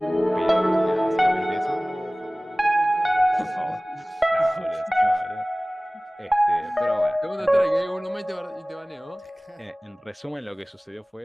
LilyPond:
<<
  \new Staff \with { instrumentName = "Synth pluck" } { \time 4/4 \key fis \dorian \tempo 4 = 129 r4 e''4. fis''8 r4 | r4. gis''4 fis''4. | r4 e''4. fis''8 r4 | r4. gis''4 dis''4. |
cis''2. r4 | r1 | }
  \new Staff \with { instrumentName = "Analog synth pad" } { \time 4/4 \key fis \dorian <fis e' gis' a'>1 | r1 | r1 | r1 |
r1 | r1 | }
>>